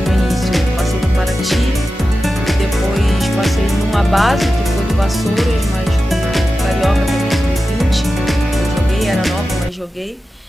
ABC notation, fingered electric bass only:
X:1
M:4/4
L:1/8
Q:1/4=124
K:Bdor
V:1 name="Fingered electric bass" clef=bass
A,,, A,,, A,,, A,,, A,,, A,,, A,,, A,,, | A,,, A,,, A,,, A,,, A,,, A,, E,, A,,, | A,,, A,,, A,,, A,,, A,,, A,, E,, A,,, | A,,, A,,, A,,, A,,, A,,, A,, E,, A,,, |
A,,, A,,, A,,, A,,, A,,, A,, E,, A,,, |]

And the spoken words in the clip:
No início, passei no Paraty e depois passei numa base que foi do Vassouras, mas foi o Carioca também sub-20 que eu joguei, era nova, mas joguei.